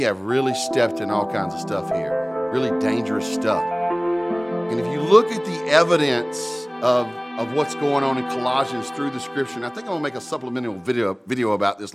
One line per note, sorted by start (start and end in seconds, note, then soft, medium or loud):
0.31 3.48 E3 medium
0.31 1.89 B3 medium
0.31 1.89 G4 medium
0.31 1.51 G5 loud
0.51 1.71 E5 medium
0.71 1.91 E4 medium
1.11 1.91 G3 medium
1.30 1.90 E3 medium
1.91 6.67 C4 medium
1.91 3.49 A4 medium
1.91 3.11 E5 loud
2.10 3.30 C5 medium
2.31 3.51 A4 medium
2.70 3.50 C4 medium
2.91 3.51 A3 medium
3.51 5.09 F3 medium
3.51 6.67 A4 medium
3.51 4.71 A5 loud
3.71 4.91 F5 medium
3.90 5.10 F4 medium
4.30 5.10 A3 medium
4.51 5.11 F3 medium
5.11 6.69 E3 medium
6.71 10.67 E3 medium
6.71 10.67 B3 medium
6.71 10.67 G4 medium